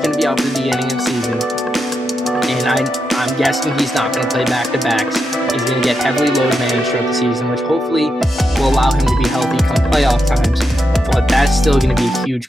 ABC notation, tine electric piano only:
X:1
M:4/4
L:1/16
Q:1/4=176
K:Clyd
V:1 name="Tine electric piano"
[B,FAd]12- [B,FAd]2 [B,FAd]2 | [B,FAd]8- [B,FAd]2 [B,FAd] [B,FAd]4- [B,FAd] | [CBde]12- [CBde]2 [CBde]2 | [CBde]12- [CBde]2 [CBde]2 |
[B,FAd]12- [B,FAd]2 [B,FAd]2 | z16 | [CBde]12- [CBde]2 [CBde]2 | [CBde]12- [CBde]2 [CBde]2 |
[F,B,Ad]12- [F,B,Ad]2 [B,FAd]2 |]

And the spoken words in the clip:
going to be out for the beginning of the season, and I I'm guessing he's not going to play back to backs. He's going to get heavily load managed throughout the season, which hopefully will allow him to be healthy come playoff times. But that's still going to be a huge